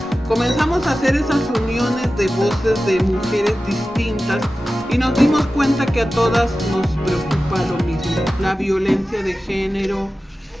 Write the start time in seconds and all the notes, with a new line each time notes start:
Already playing: D#3 A#3 C#4 F#4
0.01 closed hi-hat
0.11 D#2 D#3 F#3 A#3 C#4 D#4 F#4 A#4, kick, closed hi-hat
0.25 closed hi-hat
0.35 A#1 D#3 A#3 C#4 F#4, open hi-hat
0.48 F#3 A#3 C#4 D#4 C5, closed hi-hat
0.60 D#2 A#3 C#4 F#4, kick, clap, closed hi-hat
0.72 F#3 A#3 C#4 D#4 A#4, closed hi-hat
0.83 A#1 D#3 A#3 C#4 F#4, clap, open hi-hat
0.97 A#3 C#4 F#4, closed hi-hat
1.08 D#2, kick, closed hi-hat
1.20 F#3 A#3 C#4 D#4 F#4 G#4, muted fingered electric bass stroke
1.31 A#1 D#3 F#3 A#3 C#4 D#4 F#4 A#4, open hi-hat
1.45 closed hi-hat
1.55 D#2 D#3 G#3 A#3 C#4 F4 F#4 A#4, kick, clap, closed hi-hat
1.79 A#2 G#3 C#4 F4, open hi-hat
1.93 closed hi-hat
2.03 A#1 G#3 A#3 C#4 F4 A#4, kick, closed hi-hat
2.17 closed hi-hat
2.27 A#2 G#3 C#4 F4, open hi-hat
2.40 G#3 A#3 C#4 F4 C5, closed hi-hat
2.52 A#1 G#3 C#4 F4, kick, clap, closed hi-hat
2.65 G#3 A#3 C#4 F4 A#4, closed hi-hat
2.75 A#2 G#3 C#4 F4, open hi-hat
2.88 C#4 F4, closed hi-hat
3.00 A#1, kick, closed hi-hat
3.12 G#3 A#3 C#4 F4 G#4
3.23 A#2 G#3 A#3 C#4 F4 A#4, open hi-hat
3.37 muted fingered electric bass stroke, closed hi-hat
3.47 A#1 G#3 A#3 C#4 F4 A#4, kick, clap, closed hi-hat
3.71 A#2 G#3 C#4 F4, open hi-hat
3.85 closed hi-hat
3.95 A#1 G#3 A#3 C#4 F4 A#4, kick, closed hi-hat
4.09 closed hi-hat
4.19 A#2 G#3 C#4 F4, open hi-hat
4.32 G#3 A#3 C#4 F4 C5, closed hi-hat
4.43 A#1 G#3, kick, clap, closed hi-hat
4.56 G#3 A#3 C#4 F4 A#4, closed hi-hat
4.67 A#2 G#3 C#4 F4, clap, open hi-hat
4.80 C#4 F4, closed hi-hat
4.91 A#1, kick, closed hi-hat
5.04 G#3 A#3 C#4 F4 G#4
5.15 A#2 G#3 A#3 C#4 F4 C#5, open hi-hat
5.28 G#3 A#3 C#4 F4 G#4, muted fingered electric bass stroke, closed hi-hat
5.39 A#1 F4, kick, clap, closed hi-hat
5.63 A#2 G#3 C#4 F4, open hi-hat
5.77 closed hi-hat
5.87 D#2 F#3 A#3 C#4 D#4 F#4 A#4, kick, closed hi-hat
6.01 closed hi-hat
6.11 A#1 A#3 C#4 F#4, open hi-hat
6.24 F#3 A#3 C#4 D#4 C5
6.35 D#2 F#4, kick, clap, closed hi-hat
6.48 F#3 A#3 C#4 D#4 A#4, closed hi-hat
6.59 A#1 A#3 C#4 F#4, open hi-hat
6.72 C#4 F#4, closed hi-hat
6.84 D#2, kick, closed hi-hat
6.96 F#3 A#3 C#4 D#4 F#4 G#4, muted fingered electric bass stroke
7.07 A#1 F#3 A#3 C#4 D#4 F#4 A#4, open hi-hat
7.21 closed hi-hat
7.31 D#2 F#3 A#3 C#4 D#4 A#4, kick, clap, closed hi-hat
7.55 A#1 A#3 C#4 F#4, open hi-hat
7.69 closed hi-hat
7.79 D#2 F#3 A#3 C#4 D#4 F#4 A#4, kick, closed hi-hat
7.93 closed hi-hat
8.03 A#1 A#3 C#4 F#4, open hi-hat
8.16 F#3 A#3 C#4 D#4 C5, closed hi-hat
8.27 D#2 A#3 C#4 F#4, kick, clap, closed hi-hat
8.40 F#3 A#3 C#4 D#4 A#4, closed hi-hat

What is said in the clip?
comenzamos a hacer esas uniones de voces de mujeres distintas y nos dimos cuenta que a todas nos preocupa lo mismo, la violencia de género,